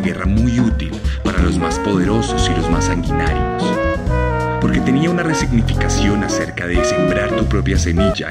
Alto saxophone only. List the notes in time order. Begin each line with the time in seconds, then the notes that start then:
1.61 B3
1.73 C#4
1.93 G#3
2.05 C#4
2.27 A#3
2.60 B3
2.74 C#4
2.94 G#3
3.07 C#4
3.27 A#3
3.61 D#4
3.74 E4
3.95 B3
4.08 D#4
4.30 D#4
4.75 A#3
5.28 C#4
5.75 C4
6.28 E4
6.74 F#4
7.29 F4
7.97 G4
8.10 G#4